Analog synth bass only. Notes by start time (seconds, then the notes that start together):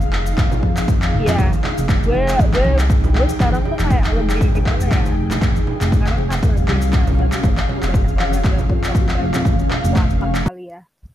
Already playing: F1
0.63 F2
1.14 F1
1.27 F2
1.39 F1
1.78 F1
2.53 F1
2.65 C2
3.40 F1
3.79 F1
4.80 F1
5.42 F1
5.81 F1
6.56 F1
6.68 C2
7.43 F1
7.83 F1
8.70 F2
9.20 F1
9.34 F2
9.45 F1
9.84 F1